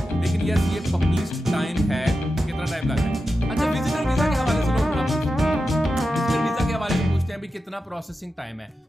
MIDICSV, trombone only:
0, 0, Header, 1, 2, 480
1, 0, Start_track
1, 0, Tempo, 603622
1, 1644, Time_signature, 4, 2, 24, 8
1, 6770, End_track
2, 0, Start_track
2, 0, Title_t, "Trombone"
2, 0, Program_c, 0, 57
2, 0, Note_on_c, 0, 56, 100
2, 418, Note_off_c, 0, 56, 0
2, 2853, Note_on_c, 0, 63, 102
2, 2967, Note_off_c, 0, 63, 0
2, 2983, Note_on_c, 0, 60, 81
2, 3093, Note_on_c, 0, 63, 84
2, 3105, Note_off_c, 0, 60, 0
2, 3207, Note_off_c, 0, 63, 0
2, 3218, Note_on_c, 0, 60, 90
2, 3319, Note_off_c, 0, 60, 0
2, 3324, Note_on_c, 0, 63, 109
2, 3455, Note_on_c, 0, 60, 96
2, 3467, Note_off_c, 0, 63, 0
2, 3557, Note_off_c, 0, 60, 0
2, 3564, Note_on_c, 0, 63, 83
2, 3695, Note_on_c, 0, 60, 92
2, 3707, Note_off_c, 0, 63, 0
2, 3797, Note_off_c, 0, 60, 0
2, 3814, Note_on_c, 0, 63, 91
2, 3932, Note_on_c, 0, 60, 99
2, 3943, Note_off_c, 0, 63, 0
2, 4035, Note_off_c, 0, 60, 0
2, 4053, Note_on_c, 0, 63, 80
2, 4167, Note_off_c, 0, 63, 0
2, 4179, Note_on_c, 0, 60, 90
2, 4287, Note_on_c, 0, 63, 101
2, 4299, Note_off_c, 0, 60, 0
2, 4422, Note_on_c, 0, 60, 88
2, 4434, Note_off_c, 0, 63, 0
2, 4521, Note_off_c, 0, 60, 0
2, 4540, Note_on_c, 0, 63, 83
2, 4666, Note_on_c, 0, 60, 88
2, 4678, Note_off_c, 0, 63, 0
2, 4786, Note_on_c, 0, 58, 107
2, 4798, Note_off_c, 0, 60, 0
2, 5473, Note_off_c, 0, 58, 0
2, 6770, End_track
0, 0, End_of_file